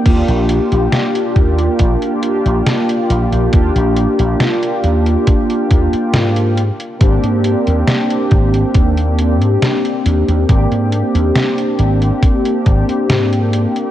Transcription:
<<
  \new Staff \with { instrumentName = "Analog polysynth" } { \time 4/4 \key ees \major \tempo 4 = 69 <bes d' f' g'>2~ <bes d' f' g'>8 <bes d' f' g'>4. | <bes d' f' g'>2~ <bes d' f' g'>8 <bes d' f' g'>4 r8 | <bes c' d' g'>2~ <bes c' d' g'>8 <bes c' d' g'>4. | <bes c' d' g'>2~ <bes c' d' g'>8 <bes c' d' g'>4. | }
  \new Staff \with { instrumentName = "Slap bass" } { \clef bass \time 4/4 \key ees \major ees,16 bes,,16 r16 bes,,16 r8 ees,16 r16 bes,,16 r8 bes,,16 r8 bes,,16 bes,,16 | ees,16 bes,,16 r16 bes,,16 r8 ees,16 r8. ees,16 r16 aes,8. r16 | aes,,16 aes,16 r16 ees,16 r8 aes,,16 r16 ees,8. aes,16 r8 ees,16 ees,16 | aes,,16 aes,16 r16 ees,16 r8 aes,,16 r8. aes,,16 r16 aes,8. r16 | }
  \new DrumStaff \with { instrumentName = "Drums" } \drummode { \time 4/4 <cymc hh bd>16 hh16 hh16 hh16 <hh sn>16 hh16 <hh bd>16 hh16 <hh bd>16 hh16 hh16 hh16 <hh sn>16 hh16 hh16 hh16 | <hh bd>16 hh16 hh16 hh16 <hh sn>16 hh16 hh16 hh16 <hh bd>16 hh16 <hh bd>16 hh16 <hh sn>16 hh16 hh16 hh16 | <hh bd>16 hh16 hh16 hh16 <hh sn>16 hh16 <hh bd>16 hh16 <hh bd>16 hh16 hh16 hh16 <hh sn>16 hh16 hh16 hh16 | <hh bd>16 hh16 hh16 hh16 <hh sn>16 hh16 hh16 hh16 <hh bd>16 hh16 <hh bd>16 hh16 <hh sn>16 hh16 hh16 hh16 | }
>>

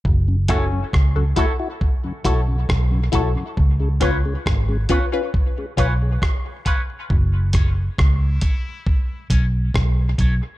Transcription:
<<
  \new Staff \with { instrumentName = "Clean electric guitar" } { \time 4/4 \key fis \minor \tempo 4 = 68 r8 <e' a' cis''>8 r8 <e' a' cis''>8 r8 <e' a' cis''>8 r8 <e' a' cis''>8 | r8 <eis' b' cis''>8 r8 <eis' b' cis''>8 r8 <eis' b' cis''>8 r8 <eis' b' cis''>8 | r8 <e' a' cis''>8 r8 <e' a' cis''>8 r8 <e' a' cis''>8 r8 <e' a' cis''>8 | }
  \new Staff \with { instrumentName = "Synth stab" } { \time 4/4 \key fis \minor r8 <e' fis' a'>16 r8 <fis' a'>16 <e' fis' a'>16 r8. <e' fis' a'>16 r8. <e' fis' a'>16 r16 | r8 <cis' eis' b'>16 r8. <cis' eis' b'>16 <cis' eis' b'>16 r8 <cis' eis' b'>16 r8. <cis' eis' b'>16 r16 | r1 | }
  \new Staff \with { instrumentName = "Trombone" } { \time 4/4 \key fis \minor r8 cis'8 r2. | r1 | r8 cis'8 e'4. cis'16 r4 r16 | }
  \new Staff \with { instrumentName = "Tonewheel organ" } { \clef bass \time 4/4 \key fis \minor r16 <fis, cis>16 <a e' fis'>16 <fis, cis>16 r16 <fis, cis>16 <a e' fis'>16 <e' fis'>16 r16 <fis, cis>16 <a e' fis'>16 <fis, cis>16 r16 <fis, cis>16 <a e' fis'>16 <fis, cis>16 | r16 <cis gis>16 <b cis' eis'>16 <cis gis>16 r16 <cis gis>16 <b cis' eis'>16 <cis' eis'>16 r16 <cis gis>16 <b cis' eis'>16 <cis gis>16 r16 <cis gis>16 <b cis' eis'>16 <cis gis>16 | r16 <fis, cis>16 r2. r8 | }
  \new Staff \with { instrumentName = "Fingered electric bass" } { \clef bass \time 4/4 \key fis \minor fis,,4 cis,8 r4 b,,8 b,,8 b,,16 r16 | cis,4 gis,,8 r4 b,,8 r4 | fis,,4 cis,8 r4 b,,8 b,,8 b,,16 r16 | }
  \new DrumStaff \with { instrumentName = "Drums" } \drummode { \time 4/4 bd8 <hh bd ss>8 <bd ss>8 <hh bd>8 bd8 <hh bd>8 <bd ss>8 <hh bd>8 | bd8 <hh bd ss>8 <bd ss>8 <hh bd>8 bd8 <hh bd>8 <bd ss>8 <hh bd>8 | bd8 <hh bd ss>8 <bd ss>8 <hh bd>8 bd8 <hh bd>8 <bd ss>8 <hh bd>8 | }
>>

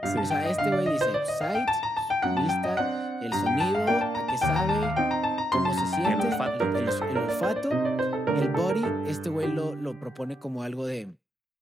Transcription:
<<
  \new Staff \with { instrumentName = "Grand piano" } { \time 4/4 \key g \minor \tempo 4 = 109 f''16 a''16 g''16 ees''16 f''16 d''16 ees''16 c''16 d''16 ees''16 f''16 g''16 a''16 bes''16 a''16 g''16 | fis''16 a''16 g''16 ees''16 fis''4 bes''16 g''16 a''16 f''16 g''16 a''16 bes''16 a''16 | g''16 bes''16 a''16 f''16 g''16 bes''16 a''16 bes''16 c'''16 a''16 bes''16 g''16 a''16 g''16 fis''16 d''16 | bes'16 d''16 c''16 a'16 bes'16 d''16 c''16 d''16 ees''16 d''16 c''16 a'16 bes'16 g'16 a'16 bes'16 |
a'4 g'2~ g'8 r8 | }
  \new Staff \with { instrumentName = "Grand piano" } { \time 4/4 \key g \minor g,4 d2. | fis,4 <c' d'>4 g,4 <bes d'>4 | ees,4 <c' ees'>4 fis,4 <a d'>4 | g,4 <bes d'>4 <c c' ees'>4 <d a d'>4 |
g,4 d2. | }
>>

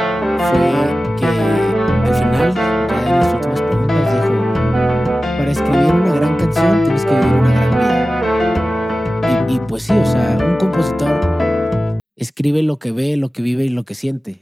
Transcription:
<<
  \new Staff \with { instrumentName = "Grand piano" } { \time 4/4 \key e \phrygian \tempo 4 = 180 <f f' f''>8 <a a' c''>8 <f f' f''>8 <a a' b'>4 <a a' b'>4 <e e' e''>8 | <e e' e''>8 <g g' a'>4 <a a' b'>4 <a a' b'>4 <f f' f''>8~ | <f f' f''>8 <a a' c''>8 <f f' f''>8 <a a' b'>4 <a a' b'>4 <e e' e''>8 | <e e' e''>8 <g g' a'>4 <a a' b'>4 <a a' b'>4 <f f' f''>8~ |
<f f' f''>8 <a a' c''>8 <f f' f''>8 <a a' b'>4 <a a' b'>4 <e e' e''>8 | <e e' e''>8 <g g' a'>4 <a a' b'>4 <a a' b'>4 <f f' f''>8~ | <f f' f''>8 <a a' c''>8 <f f' f''>8 <a a' b'>4 <a a' b'>4 <e e' e''>8 | r4. <e' a' b' e''>4. <d' a' b' d''>4 |
<f' a' c''>4 <d' f' a' d''>4 <e' a' b' e''>4. r8 | }
  \new Staff \with { instrumentName = "Grand piano" } { \time 4/4 \key e \phrygian r1 | r1 | r1 | r1 |
r1 | r1 | r1 | <c g b>8 r4. <d a b>2 |
<f c' e'>2 <d a b>8 r4. | }
  \new Staff \with { instrumentName = "Trombone section" } { \clef bass \time 4/4 \key e \phrygian <a, a>8 <g, g>8 <f f'>4 <d d'>4 r8 <e e'>8 | <g, g>4 <a, a>4 <b, b>4 <b, b>8 <a, a>8~ | <a, a>8 <g, g>8 <f f'>4 <d d'>4 r8 <e e'>8 | <g, g>4 <a, a>4 <b, b>4 <b, b>8 r8 |
r8 <g, g>8 <f f'>4 <d d'>4 r8 <e e'>8~ | <e e'>8 r8 <g, g>4 <a, a>4 <b, b>4 | <b, b>8 <a, a>4 <a, a>2 r8 | r1 |
r1 | }
  \new Staff \with { instrumentName = "Upright bass" } { \clef bass \time 4/4 \key e \phrygian d,4. e,4. a,,4~ | a,,4. e,,4. d,4~ | d,4. e,4. a,,4~ | a,,4. e,,4. d,4~ |
d,4. e,4. a,,4~ | a,,4. e,,4. d,4~ | d,4. e,4. a,,4~ | a,,4. e,,4. d,4~ |
d,4. e,4. a,,4 | }
>>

